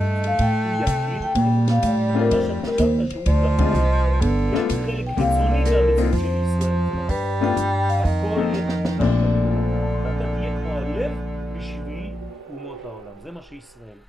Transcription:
Already playing: G2 A3 D#5
0.24 F5, ride
0.39 A2 G5, kick, ride
0.87 C3, kick, hi-hat pedal, ride
1.20 G5, muted upright bass stroke
1.35 A#2 G3, kick, ride
1.68 F5, snare, ride
1.83 A2, kick, hi-hat pedal, ride
1.87 D5
2.14 A3 C4 D4 F4
2.19 A#4
2.31 F2 C5, kick, ride
2.63 A#4, muted upright bass stroke, snare
2.78 D#2 C5, kick, hi-hat pedal, ride
3.10 C5, muted upright bass stroke, ride
3.26 D2 F3 D5, kick, ride
3.58 G#3 C4 D4 F4 D#5, kick, ride
3.74 C2, hi-hat pedal
4.08 B4
4.21 G1 D3, kick, ride
4.53 A3 B3 D4 F4, muted upright bass stroke, snare
4.69 B1, kick, hi-hat pedal, ride
5.07 G5
5.17 C2 D3 A#3 C4 D4 G4, kick, open hi-hat
5.21 F5
5.51 D5
5.65 A#4, snare, closed hi-hat
5.97 A#3 C4 D#4 F4 C5, open hi-hat
6.12 F2 F3, kick, open hi-hat
6.61 cross-stick, closed hi-hat
6.93 F2
7.09 G2 G3 B4, kick, open hi-hat
7.41 A3 B3 D4 F4 G5
7.57 G2, closed hi-hat
7.89 F5, open hi-hat
8.04 F2 D#3 D#5, kick, open hi-hat
8.36 A#3 C4 D#4 A4
8.53 snare
8.69 snare
8.85 snare
8.99 A#1 A#2 D3 F3 A3 C4 D4 D5, kick, crash
9.33 cymbal swell
9.48 F4
9.56 A4
9.64 C5
9.73 F5
9.83 A5
9.94 C6
10.05 F6

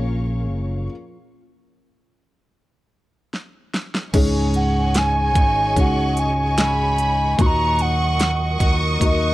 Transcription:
Already playing: A#1 F3 A#3 C#4 F4 G#4 A#4 C#5 F5 C#6
0.49 F#1
3.34 snare
3.74 snare
3.95 snare
4.13 C#2 G#2 C#3 G#3 C#4 D#4 G#4 C#5 D#5 G#5 C#6, kick, closed hi-hat, crash
4.54 F#5, closed hi-hat
4.95 G#5, snare, closed hi-hat
5.35 G#1 C#4 D#4 C#5, kick, closed hi-hat
5.76 C#2 G#3 C#4 D#4 F#4 C#5 F#5, kick, closed hi-hat
6.17 G#5, closed hi-hat
6.57 G#3 C#4 D#4 C#5 B5, snare, closed hi-hat
6.98 closed hi-hat
7.38 D#2 A#2 D#3 F#3 A#3 D#4 F#4 A#4 D#5 C#6 D#6, kick, closed hi-hat
7.46 A#5
7.79 F#5, closed hi-hat
8.19 snare, closed hi-hat
8.59 D#2 D#4 F#4 A#4, kick, closed hi-hat
9.00 D#2 F#3 A#3 D#4 F#4 A#4, kick, closed hi-hat
9.04 D#5

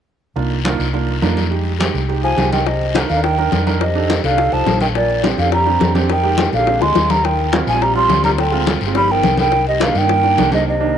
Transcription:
0.36 C2 A#3 D4 D#4 F4, high conga, long guiro
0.51 high conga
0.64 A#3 D4 D#4 F4, high conga, short guiro
0.79 C2, short guiro
0.93 A#3 D4 D#4 F4, high conga, long guiro
1.08 high conga
1.22 F2 A#3 D4 D#4 F4, high conga, short guiro
1.37 high conga, short guiro
1.50 G#3 D#4 G4, high conga, long guiro
1.66 high conga
1.79 G#3 D#4 G4, high conga, short guiro
1.94 C2, high conga, short guiro
2.09 G#3 D#4 G4, high conga, long guiro
2.24 F3 G#5, high conga
2.37 C2 G#3 D#4 G4, high conga, short guiro
2.52 D#3 G5, high conga, short guiro
2.67 C3 D#5, high bongo, high conga, long guiro
2.81 high conga
2.95 D4 D#4 A#4, high bongo, high conga, short guiro
3.09 D#2 D3 F5, high bongo, short guiro
3.16 D4 D#4 A#4
3.24 D#3 G5, high bongo, high conga, long guiro
3.38 D4 D#4 A#4, high bongo, high conga
3.52 F2 D4 D#4 A#4, high bongo, low bongo, high conga, short guiro
3.67 D4 D#4 A#4, high bongo, high conga, short guiro
3.81 C3 D#5, high bongo, high conga, long guiro
3.95 D4 D#4 G4 A4, high conga
4.10 high bongo, high conga, short guiro
4.24 C2 D3 F5, high bongo, high conga, short guiro
4.30 D4 D#4 G4 A4
4.37 D4 D#4 G4 A4, high bongo, high conga, long guiro
4.52 C2 F3 A5, high bongo, high conga
4.66 A#1, high bongo, low bongo, high conga, short guiro
4.81 D#3 G5, high bongo, high conga, short guiro
4.95 A#2 D5, high bongo, high conga, long guiro
5.10 high conga
5.23 C4 D4 G4, high bongo, high conga, short guiro
5.38 F2 D3 F5, high bongo, short guiro
5.44 C4 D4 G4
5.52 G3 A#5, high bongo, high conga, long guiro
5.66 C4 D4 G4, high bongo, high conga
5.79 F2 C4 D4 G4, high bongo, low bongo, high conga, short guiro
5.94 C4 D4 G4, high bongo, high conga, short guiro
6.10 D#3 G5, high bongo, high conga, long guiro
6.23 G#3 D#4 G4, high conga
6.38 high bongo, high conga, short guiro
6.52 A#1 D3 F5, high bongo, high conga, short guiro
6.59 G#3 D#4 G4
6.66 G#3 C4 D4 G4, high bongo, high conga, long guiro
6.81 D2 G#3 C6, high bongo, high conga
6.95 D#2, high bongo, high conga, short guiro
7.10 G3 A#5, low bongo, high conga, short guiro
7.24 D#3 G5, high bongo, high conga, long guiro
7.39 high conga
7.52 G3 C4 F4, high bongo, high conga, short guiro
7.67 A#1 F3 G#5, high bongo, short guiro
7.73 G3 C4 F4
7.81 G3 A#5, high bongo, high conga, long guiro
7.95 G3 C4 F4 C6, high bongo, high conga
8.09 D2 G3 C4 F4, high bongo, low bongo, high conga, short guiro
8.23 G3 C4 F4 A#5, high bongo, high conga, short guiro
8.38 D3 G5, high bongo, high conga, long guiro
8.52 G#3 C4 F4, high conga
8.67 high bongo, high conga, short guiro
8.81 G1, high bongo, high conga, short guiro
8.87 G#3 C4 F4
8.94 F3 G3 B3 D#4 B5, high bongo, high conga, long guiro
9.09 D#3 G5, high bongo, high conga
9.23 C2, high bongo, low bongo, high conga, short guiro
9.37 D#3 G5, high bongo, high conga, short guiro
9.52 high bongo, high conga, long guiro
9.67 C3 D#5, high conga
9.80 C3 D#3 A#3 D4 F5, high bongo, high conga, short guiro
9.95 G2 D#3 G5, high bongo, short guiro
10.01 D#3 A#3 D4
10.09 high bongo, high conga, long guiro
10.23 D#3 A#3 D4, high bongo, high conga
10.37 C2 D#3 A#3 D4, high bongo, low bongo, high conga, short guiro
10.51 C3 D#3 A#3 D4 D#5, high bongo, high conga, short guiro
10.67 C3 D#5
10.80 D#3 A#3 D4

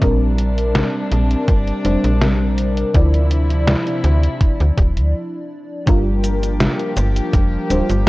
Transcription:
0.01 A#1 C3 G3 C4 D4 A#4, kick, closed hi-hat
0.38 closed hi-hat
0.58 closed hi-hat
0.75 snare, closed hi-hat
1.12 A#1, closed hi-hat
1.31 closed hi-hat
1.48 G1, kick, closed hi-hat
1.67 closed hi-hat
1.84 F1 G3 C4 D4 C5, closed hi-hat
2.04 A#1, closed hi-hat
2.21 G3 C4 D4 A#4, snare, closed hi-hat
2.58 closed hi-hat
2.77 closed hi-hat
2.93 D2 C3 F3 D4 E4 D5, kick, closed hi-hat
3.14 closed hi-hat
3.31 closed hi-hat
3.50 closed hi-hat
3.67 snare, closed hi-hat
3.87 closed hi-hat
4.04 D2, closed hi-hat
4.23 closed hi-hat
4.41 kick, closed hi-hat
4.60 D2, closed hi-hat
4.77 D1, kick, closed hi-hat
4.97 D2, closed hi-hat
5.86 G1 F3 G3 A#3 D4 F4 G4 A#4, kick, closed hi-hat, cabasa
6.24 closed hi-hat, cabasa
6.43 closed hi-hat, cabasa
6.60 snare, closed hi-hat, cabasa
6.80 closed hi-hat
6.97 G1, closed hi-hat, cabasa
7.16 closed hi-hat, cabasa
7.34 F1, kick, closed hi-hat, cabasa
7.70 D1 G3 D4 F4 C5, closed hi-hat, cabasa
7.89 G1, closed hi-hat, cabasa

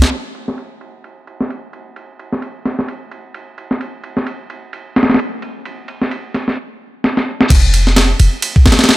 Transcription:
0.02 snare, ride
0.12 ride
0.35 ride
0.48 snare
0.58 ride
0.81 ride
1.04 ride
1.27 ride
1.41 snare
1.50 ride
1.73 ride
1.96 ride
2.19 ride
2.33 snare
2.42 ride
2.65 snare, ride
2.79 snare
2.88 ride
3.11 ride
3.34 ride
3.58 ride
3.71 snare
3.81 ride
4.04 ride
4.17 snare
4.27 ride
4.50 ride
4.73 ride
4.96 snare, ride
5.03 snare, ride
5.10 snare, ride
5.14 snare, ride
5.19 ride
5.42 ride
5.65 ride
5.88 ride
6.02 snare
6.11 ride
6.34 snare, ride
6.48 snare
7.04 snare
7.17 snare
7.41 snare
7.50 F1, kick, crash, ride
7.74 ride
7.87 snare
7.96 snare, ride
8.20 F1, ride
8.42 ride
8.56 kick
8.66 G#1, snare, ride
8.72 snare, ride
8.79 snare, ride
8.84 snare, ride
8.89 snare, ride

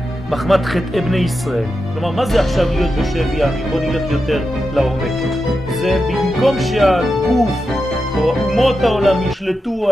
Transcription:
Already playing: B1 B2 G3 G4
0.01 A#3 G4 D#5
0.23 B1 A#3 D#4 G4 D#5
0.27 B2
0.47 A#3 G4 D#5
0.70 A#3 D#4 G4 D#5
0.92 B1 B2 G#3 F4 C#5
1.15 G#3 C#4 F4 C#5
1.38 G#3 F4 G#4 C#5
1.61 G1 G2 B3 F4 D5
1.84 B3 D4 F4 D5
2.07 B3 F4 B4 D5
2.28 C2 C3 E3 C4 D4 C5 E5, concert bass drum, crash
2.52 C2 C3 E3 D4 C5 E5
2.72 C2 E3 D4 G4 C5 G5
2.76 C3 C5 E5
2.96 C2 C3 E3 D4 F#4 C5 E5 F#5
3.19 C2 C3 E3 D4 C5 D5 E5
3.39 C2 C3 E3 D4 E4 C5 E5
3.43 C5 E5
3.64 C2 C3 G#3 D#4 C5 D#5
3.86 C2 C3 G#3 D#4 C5 D#5
4.09 C2 C3 G#3 D4 D#4 C5 D5 D#5
4.31 C2 C3 G#3 C4 D#4 C5 D#5
4.53 C2 C3 G#3 D#4 C5 D#5
4.77 C2 C3 G#3 D#4 C5 D#5
4.99 C2 C3 G#3 E4 B4 E5 B5
5.21 C2 C3 G#3 E4 B4 B5
5.44 C2 C3 G#3 E4 B4 B5
5.67 C2 C3 G#3 E4 A4 B4 A5 B5
5.90 C2 C3 G#3 E4 B4 E5 B5
6.12 C2 C3 G#3 E4 G#4 B4 G#5 B5
6.33 C2 C3 A3 D4 F#4 D5 F#5
6.58 C2 C3 A3 D4 D5 F#5
6.77 C2 C3 A3 D4 F#4 D5 F#5
6.98 C2 C3 A4 D5 F#5 A5
7.02 A3 D4
7.23 C2 C3 A3 D4 D5 F#5
7.43 C2 A4 F#5 A5
7.47 C3 A3 D4 D5
7.67 C2 C3 G3 D4 C5 E5 G5 C6
7.91 C2 C3 G3 D4 E4 E5 G5
8.12 C2 C3 G3 D4 B4 D5 E5 G5 B5
8.33 C2 C3 G3 D4 C5 E5 G5 C6
8.57 C2 C3 G3 D4 E5 G5
8.79 C2 C3 G3 D4 G4 D5 E5 G5
9.01 C2 C3 F#3 D4 A4 F#5 A5
9.23 C2 C3 F#3 D4 F#4 F#5 A5

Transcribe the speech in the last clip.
מחמת חטאי בני ישראל. כלומר, מה זה עכשיו להיות בשבי העמים? בוא נלך יותר לעומק. זה במקום שהגוף או אומות העולם ישלטו